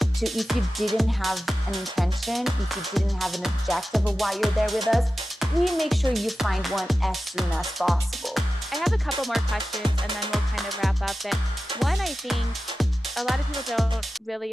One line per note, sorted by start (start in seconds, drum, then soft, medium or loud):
0.01 kick loud
0.01 closed hi-hat medium
0.01 shekere medium
0.01 shaker loud
0.14 closed hi-hat soft
0.14 shekere soft
0.26 open hi-hat loud
0.26 shaker medium
0.38 closed hi-hat medium
0.38 shekere medium
0.50 kick loud
0.50 snare loud
0.50 clap loud
0.50 closed hi-hat medium
0.50 shekere medium
0.50 shaker medium
0.63 shekere soft
0.75 open hi-hat loud
0.75 shaker medium
0.87 snare medium
0.87 closed hi-hat medium
0.87 shekere medium
0.99 kick loud
0.99 closed hi-hat medium
0.99 shekere medium
0.99 shaker medium
1.12 shekere soft
1.24 snare soft
1.24 open hi-hat loud
1.24 shaker medium
1.36 closed hi-hat medium
1.36 shekere medium
1.48 kick loud
1.48 snare loud
1.48 clap loud
1.48 closed hi-hat medium
1.48 shaker loud
1.48 shekere medium
1.61 shekere soft
1.73 snare soft
1.73 open hi-hat loud
1.73 shaker medium
1.85 snare soft
1.85 closed hi-hat medium
1.85 shekere medium
1.97 kick loud
1.97 closed hi-hat medium
1.97 shekere medium
1.97 shaker medium
2.11 snare soft
2.11 shekere soft
2.22 open hi-hat loud
2.22 shaker medium
2.35 closed hi-hat medium
2.35 shekere medium
2.47 kick loud
2.47 snare loud
2.47 clap loud
2.47 closed hi-hat medium
2.47 shaker medium
2.47 shekere medium
2.60 shekere soft
2.72 clap medium
2.72 open hi-hat loud
2.72 shaker medium
2.84 snare medium
2.84 closed hi-hat medium
2.84 shekere medium
2.96 kick loud
2.96 closed hi-hat medium
2.96 shekere medium
2.96 shaker medium
3.09 shekere soft
3.21 open hi-hat loud
3.21 shaker medium
3.33 closed hi-hat medium
3.33 shekere medium
3.45 kick loud
3.45 snare loud
3.45 clap loud
3.45 closed hi-hat soft
3.45 shaker loud
3.58 closed hi-hat soft
3.58 shekere soft
3.70 snare medium
3.70 open hi-hat loud
3.70 shaker medium
3.83 closed hi-hat medium
3.83 shekere medium
3.94 kick loud
3.94 closed hi-hat medium
3.94 shekere medium
3.94 shaker loud
4.06 closed hi-hat soft
4.06 shekere soft
4.19 open hi-hat loud
4.19 shaker medium
4.32 closed hi-hat medium
4.32 shekere medium
4.44 kick loud
4.44 snare loud
4.44 clap loud
4.44 closed hi-hat medium
4.44 shekere medium
4.44 shaker medium
4.57 shekere soft
4.68 open hi-hat loud
4.68 shaker medium
4.81 snare medium
4.81 closed hi-hat medium
4.81 shekere medium
4.93 kick loud
4.93 closed hi-hat medium
4.93 shekere medium
4.93 shaker medium
5.06 shekere soft
5.18 snare soft
5.18 open hi-hat loud
5.18 shaker medium
5.30 closed hi-hat medium
5.30 shekere medium
5.42 kick loud
5.42 snare loud
5.42 clap loud
5.42 closed hi-hat medium
5.42 shekere medium
5.42 shaker medium
5.56 shekere soft
5.67 snare soft
5.67 open hi-hat medium
5.67 shaker medium
5.79 snare soft
5.79 closed hi-hat medium
5.79 shekere medium
5.91 kick loud
5.91 closed hi-hat medium
5.91 shaker medium
5.91 shekere medium
6.03 snare soft
6.03 shekere soft
6.15 open hi-hat loud
6.15 shaker medium
6.29 closed hi-hat medium
6.29 shekere medium
6.40 kick loud
6.40 snare loud
6.40 clap loud
6.40 closed hi-hat medium
6.40 shekere medium
6.40 shaker medium
6.53 shekere soft
6.65 clap medium
6.65 open hi-hat medium
6.77 closed hi-hat medium
6.77 shekere medium
6.90 kick loud
6.90 closed hi-hat medium
6.90 shaker medium
6.90 shekere medium
7.02 shekere soft
7.14 open hi-hat loud
7.14 shaker medium
7.26 closed hi-hat medium
7.26 shekere medium
7.38 kick loud
7.38 snare loud
7.38 clap loud
7.38 closed hi-hat medium
7.38 shaker medium
7.38 shekere medium
7.52 closed hi-hat soft
7.52 shekere soft
7.64 snare medium
7.64 open hi-hat medium
7.64 shaker medium
7.76 closed hi-hat medium
7.76 shekere medium
7.88 kick loud
7.88 closed hi-hat medium
7.88 shekere medium
7.88 shaker medium
8.00 closed hi-hat soft
8.00 shekere soft
8.13 open hi-hat loud
8.13 shaker medium
8.25 closed hi-hat medium
8.25 shekere medium
8.37 kick loud
8.37 snare loud
8.37 clap loud
8.37 closed hi-hat medium
8.37 shekere medium
8.37 shaker medium
8.50 shekere soft
8.61 open hi-hat medium
8.61 shaker medium
8.74 snare medium
8.74 closed hi-hat medium
8.74 shekere medium
8.86 kick loud
8.86 closed hi-hat medium
8.86 shaker loud
8.86 shekere medium
8.99 shekere soft
9.11 snare loud
9.11 open hi-hat loud
9.11 shaker medium
9.23 closed hi-hat medium
9.23 shekere medium
9.36 kick loud
9.36 snare soft
9.36 clap loud
9.36 closed hi-hat medium
9.36 shaker medium
9.36 shekere medium
9.47 snare loud
9.47 shaker medium
9.47 shekere soft
9.60 snare loud
9.60 open hi-hat medium
9.60 shaker medium
9.73 snare loud
9.73 closed hi-hat medium
9.73 shaker medium
9.73 shekere medium
9.84 kick loud
9.84 snare loud
9.84 closed hi-hat medium
9.84 shaker medium
9.84 shekere medium
9.98 snare loud
9.98 shekere soft
9.98 shaker medium
10.09 snare loud
10.09 open hi-hat loud
10.09 shaker medium
10.22 snare loud
10.22 closed hi-hat medium
10.22 shekere medium
10.22 shaker medium
10.34 kick loud
10.34 snare loud
10.34 clap loud
10.34 closed hi-hat medium
10.34 shekere medium
10.34 shaker medium
10.47 shekere soft
10.59 clap medium
10.59 open hi-hat medium
10.59 shaker medium
10.71 snare medium
10.71 closed hi-hat medium
10.71 shekere medium
10.83 kick loud
10.83 closed hi-hat medium
10.83 shaker medium
10.83 shekere medium
10.96 shekere soft
11.07 open hi-hat loud
11.07 shaker medium
11.20 closed hi-hat medium
11.20 shekere medium
11.32 kick loud
11.32 snare loud
11.32 clap loud
11.32 closed hi-hat medium
11.32 shekere medium
11.32 shaker medium
11.45 shekere soft
11.57 open hi-hat medium
11.57 shaker medium
11.69 snare loud
11.69 closed hi-hat medium
11.69 shekere medium
11.69 shaker medium
11.82 kick loud
11.82 closed hi-hat medium
11.82 crash medium
11.82 shekere medium
11.82 shaker medium
11.94 closed hi-hat soft
11.94 shekere soft
12.06 open hi-hat loud
12.06 shaker medium
12.18 closed hi-hat medium
12.18 shekere medium
12.31 kick loud
12.31 snare loud
12.31 clap loud
12.31 closed hi-hat medium
12.31 shaker medium
12.31 shekere medium
12.43 shekere soft
12.55 open hi-hat medium
12.55 shaker medium
12.68 snare medium
12.68 closed hi-hat medium
12.68 shekere medium
12.80 kick loud
12.80 closed hi-hat medium
12.80 shaker medium
12.80 shekere medium
12.92 shekere soft
13.04 snare soft
13.04 open hi-hat loud
13.04 shaker medium
13.17 closed hi-hat medium
13.17 shekere medium
13.29 kick loud
13.29 snare loud
13.29 clap loud
13.29 closed hi-hat medium
13.29 shaker medium
13.29 shekere medium
13.41 shekere soft
13.54 snare soft
13.54 open hi-hat loud
13.54 shaker medium
13.66 snare soft
13.66 closed hi-hat medium
13.66 shekere medium
13.78 kick loud
13.78 closed hi-hat medium
13.78 shaker loud
13.78 shekere medium
13.90 snare soft
13.90 shekere soft
14.03 open hi-hat loud
14.03 shaker medium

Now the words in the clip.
to if you didn't have an intention, if you didn't have an objective of why you're there with us, we make sure you find one as soon as possible. I have a couple more questions and then we'll kind of wrap up. But one, I think a lot of people don't really